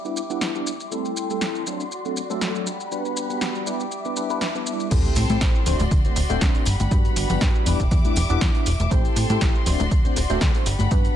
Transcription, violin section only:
0.00 0.89 G3 medium
0.00 0.90 E5 medium
0.00 0.90 D6 medium
0.91 1.66 A4 medium
0.91 1.66 G5 medium
0.91 2.65 C6 medium
1.66 2.65 F#4 medium
1.66 2.65 D5 medium
2.66 4.89 G3 medium
2.66 3.65 F#5 medium
2.66 3.65 B5 medium
3.66 4.90 E5 medium
3.66 4.90 D6 medium
4.91 5.66 A4 medium
4.91 5.66 G5 medium
4.91 5.65 C6 medium
5.66 6.65 F#4 medium
5.66 6.65 D5 medium
5.66 6.65 C6 medium
6.66 8.89 G3 medium
6.66 7.65 F#5 medium
6.66 7.65 B5 medium
7.66 8.90 E5 medium
7.66 8.90 D6 medium
8.91 9.65 A4 medium
8.91 9.65 G5 medium
8.91 10.64 C6 loud
9.66 10.65 F#4 medium
9.66 10.65 D5 medium
10.66 11.16 G3 medium
10.66 11.16 F#5 medium
10.66 11.16 B5 medium

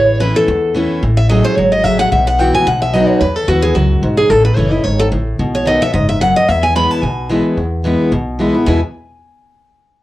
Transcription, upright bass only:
0.00 0.31 A1 medium
0.48 0.86 E2 medium
1.03 1.40 A1 medium
1.57 1.80 G#1 medium
1.84 2.08 A1 medium
2.12 2.50 B1 loud
2.67 3.04 B1 medium
3.21 3.40 E2 medium
3.48 3.71 D#2 medium
3.76 3.99 C#2 medium
4.02 4.26 B1 medium
4.30 4.49 A1 medium
4.57 4.81 F#1 medium
4.85 5.08 G#1 medium
5.12 5.35 A1 medium
5.39 5.77 B1 medium
5.94 6.31 F#1 medium
6.49 6.86 E2 medium
7.03 7.40 B1 medium
7.57 7.95 E2 medium
8.12 8.49 B1 medium
8.67 8.81 E2 medium

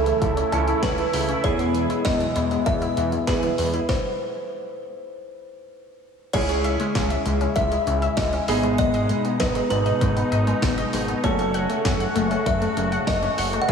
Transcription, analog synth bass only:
0.00 0.12 C#2 loud
0.22 0.43 C#2 loud
0.52 0.74 C#2 loud
0.83 1.04 C#2 loud
1.13 1.35 C#2 loud
1.44 1.87 E2 loud
2.05 2.27 E2 loud
2.36 2.57 E2 medium
2.66 2.88 E2 loud
2.97 3.19 E2 loud
3.27 3.49 E2 loud
3.58 3.80 E2 loud
6.34 6.77 C#2 loud
6.95 7.17 C#2 loud
7.26 7.47 C#2 loud
7.56 7.78 C#2 loud
7.87 8.08 C#2 loud
8.17 8.39 C#2 loud
8.48 9.12 G#1 loud
9.40 9.62 G#1 loud
9.71 9.92 G#1 loud
10.01 10.23 G#1 loud
10.32 10.53 G#1 loud
10.62 10.84 G#1 loud
10.93 11.15 G#1 loud
11.24 11.67 F#1 loud
11.85 12.06 F#1 medium
12.15 12.37 F#1 loud
12.46 12.68 F#1 loud
12.77 12.98 F#1 loud
13.07 13.29 F#1 loud
13.38 13.59 F#1 loud
13.69 13.72 E2 loud

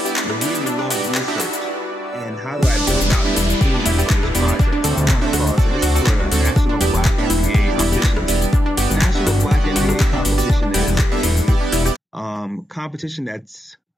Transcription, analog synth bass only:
2.87 2.96 E1 loud
3.00 3.17 E1 medium
3.36 3.54 E1 medium
3.85 4.03 E1 loud
4.23 4.31 D1 loud
4.35 4.52 E1 medium
4.84 4.93 D2 loud
4.97 5.14 D2 medium
5.33 5.51 D2 loud
5.82 6.00 D2 loud
6.20 6.28 C2 loud
6.31 6.49 D2 medium
6.81 6.90 E1 loud
6.94 7.10 E1 medium
7.30 7.47 E1 medium
7.79 7.97 E1 loud
8.17 8.25 D1 loud
8.28 8.46 E1 medium
8.77 8.86 G1 loud
8.90 9.07 G1 medium
9.27 9.44 G1 medium
9.76 9.93 G1 loud
10.13 10.21 D1 loud
10.25 10.42 G1 medium
10.74 10.83 E1 loud
10.87 11.04 E1 medium
11.23 11.41 E1 medium
11.73 11.90 E1 loud

